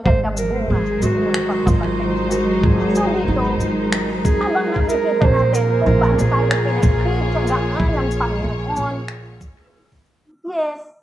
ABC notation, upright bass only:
X:1
M:4/4
L:1/8
Q:"Swing 16ths" 1/4=93
K:Abmix
V:1 name="Upright bass" clef=bass
A,,,2 A,,, A,,,2 A,,,3 | A,,,2 A,,, A,,,2 z3 | B,,,2 B,,, B,,,2 B,,,3 | B,,,2 B,,, B,,,2 z3 |]